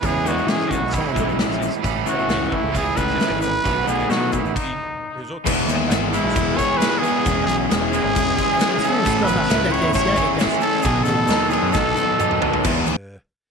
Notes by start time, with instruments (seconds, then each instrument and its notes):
0.01 picked electric bass E2, overdriven electric guitar E3 G#3 C#4 E4, kick, open hi-hat, shaker
0.05 trumpet G#4
0.25 overdriven electric guitar E3 G#3 C#4 E4, trumpet F#4, shaker
0.38 shaker
0.47 picked electric bass E3, overdriven electric guitar E3 G#3 C#4 E4, trumpet G#4, snare, open hi-hat, shaker
0.71 trumpet F#4, kick, shaker
0.80 picked electric bass B1
0.91 overdriven electric guitar E3 G#3 C#4 E4, trumpet E4, kick, open hi-hat, shaker
1.15 picked electric bass B1, overdriven electric guitar E3 G#3 C#4 E4, kick, shaker
1.29 shaker
1.38 overdriven electric guitar E3 G#3 C#4 E4, snare, open hi-hat, shaker
1.48 picked electric bass A#1
1.62 shaker
1.74 shaker
1.82 picked electric bass A1, overdriven electric guitar A2 E3 A3 C#4 E4, kick, open hi-hat, shaker
2.06 overdriven electric guitar E3 A3 C#4 E4, trumpet F#4, shaker
2.19 shaker
2.28 picked electric bass C#2, overdriven electric guitar E3 A3 C#4 E4, snare, open hi-hat, shaker
2.52 trumpet E4, kick
2.63 picked electric bass C#2
2.72 overdriven electric guitar A2 E3 A3 C#4 E4, kick, open hi-hat, shaker
2.77 trumpet G#4
2.96 picked electric bass C#2, overdriven electric guitar E3 A3 C#4 E4, trumpet B4, kick, shaker
3.08 shaker
3.18 overdriven electric guitar E3 A3 C#4 E4, snare, open hi-hat, shaker
3.30 picked electric bass G#1
3.41 trumpet B4, shaker
3.54 shaker
3.63 picked electric bass B1, overdriven electric guitar B2 D#3 A3 B3 F#4, kick, open hi-hat, shaker
3.87 overdriven electric guitar B2 F#3 A3 D#4, trumpet G#4, shaker
4.00 shaker
4.09 overdriven electric guitar B2 F#3 A3 D#4, picked electric bass B2, trumpet F#4, snare, open hi-hat, shaker
4.32 trumpet E4, kick, shaker
4.44 picked electric bass A1, shaker
4.55 trumpet D#4, kick, crash
5.44 picked electric bass E1, overdriven electric guitar E2 E3 G#3 B3 E4, kick, crash, shaker
5.66 picked electric bass D#2, overdriven electric guitar G#3 B3 E4, crash, shaker
5.90 picked electric bass G#1, overdriven electric guitar E3 G#3 B3 E4, snare, crash, shaker
6.13 overdriven electric guitar G#3 B3 E4, trumpet E4, crash, shaker
6.24 picked electric bass B1
6.35 picked electric bass E1, overdriven electric guitar E3 G#3 B3 E4, kick, crash, shaker
6.57 overdriven electric guitar G#3 B3 E4 G#4, trumpet C#5, kick, crash, shaker
6.61 overdriven electric guitar E3
6.77 trumpet B4
6.81 overdriven electric guitar E3 G#3 B3 E4, snare, crash, shaker
6.99 overdriven electric guitar B3, trumpet G#4
7.03 overdriven electric guitar G#3 B3 E4, crash, shaker
7.25 picked electric bass E1, overdriven electric guitar E2 E3 G#3 C#4, kick, crash, shaker
7.29 overdriven electric guitar E4
7.46 picked electric bass B1, overdriven electric guitar E4, trumpet G#4, crash, shaker
7.50 overdriven electric guitar G#3 C#4
7.67 picked electric bass E1, overdriven electric guitar E3 G#3, trumpet G#4, crash, shaker
7.71 overdriven electric guitar C#4 E4, snare
7.93 overdriven electric guitar G#3 C#4 E4, crash, shaker
8.04 picked electric bass G#1
8.16 picked electric bass E1, overdriven electric guitar E3 G#3 C#4 E4, kick, crash, shaker
8.37 overdriven electric guitar E3 G#3 C#4 E4 G#4, kick, crash, shaker
8.59 overdriven electric guitar E3 G#3 C#4 E4, snare, crash, shaker
8.79 overdriven electric guitar C#4 E4, trumpet G#4
8.83 overdriven electric guitar G#3 C#4, crash, shaker
8.90 trumpet A4
9.04 picked electric bass A1, overdriven electric guitar A2 E3 A3 C#4 E4, kick, crash, shaker
9.23 overdriven electric guitar E4, trumpet B4
9.28 picked electric bass G#1, overdriven electric guitar A3 C#4, crash, shaker
9.48 picked electric bass C#2, overdriven electric guitar A2 E3 A3 C#4 E4, snare, crash, shaker
9.70 overdriven electric guitar A3 C#4 E4, trumpet C#5, crash
9.83 picked electric bass E2
9.93 picked electric bass A1, overdriven electric guitar E3 A3 C#4 E4, trumpet C#5, kick, crash, shaker
10.15 overdriven electric guitar A2 E3 A3 C#4 E4 G#4, kick, crash, shaker
10.37 overdriven electric guitar E3 A3 C#4 E4, snare, crash, shaker
10.61 overdriven electric guitar A3 C#4 E4, trumpet A4, crash, shaker
10.82 picked electric bass B1, overdriven electric guitar B2 D#3 F#3 B3 D#4 A4, trumpet G#4, kick, crash, shaker
11.03 picked electric bass A1, overdriven electric guitar D#4 A4, trumpet A4, shaker
11.08 overdriven electric guitar F#3 B3, crash
11.27 picked electric bass D#2, overdriven electric guitar B2 D#3 F#3 B3 D#4 A4, snare, crash, shaker
11.49 overdriven electric guitar F#3 D#4 A4, trumpet G#4, shaker
11.53 overdriven electric guitar F#3 B3, crash
11.62 picked electric bass F#2
11.72 picked electric bass B1, overdriven electric guitar F#3 B3 D#4, trumpet A4, kick, snare, shaker
11.76 overdriven electric guitar A4
11.95 overdriven electric guitar B2 D#3 F#3 B3 D#4 A4, high tom, shaker
12.19 overdriven electric guitar F#3 B3 D#4 A4, mid tom, shaker
12.31 mid tom
12.41 overdriven electric guitar F#3 B3 D#4 A4, floor tom
12.53 floor tom
12.64 overdriven electric guitar E2 E3 G#3 B3 E4, picked electric bass E2, kick, crash, shaker
12.86 picked electric bass D#2, overdriven electric guitar G#3 B3 E4, crash, shaker